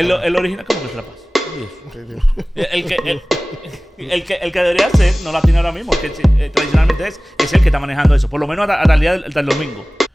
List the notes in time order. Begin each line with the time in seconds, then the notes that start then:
0.37 cross-stick
0.70 snare
1.35 snare
2.98 cross-stick
3.31 snare
4.79 snare
4.94 kick, crash
5.44 kick
5.92 snare
6.24 kick
6.57 snare
6.74 kick
6.90 cross-stick
7.40 snare
7.55 kick
8.05 kick
8.85 kick
9.51 cross-stick, snare
10.00 snare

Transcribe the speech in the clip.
El, el original, ¿cómo que te la paso? ¿Y eso? El que, el, el que, el que debería ser, no la tiene ahora mismo. El que eh, tradicionalmente es, es el que está manejando eso. Por lo menos hasta, hasta el día del, hasta el domingo.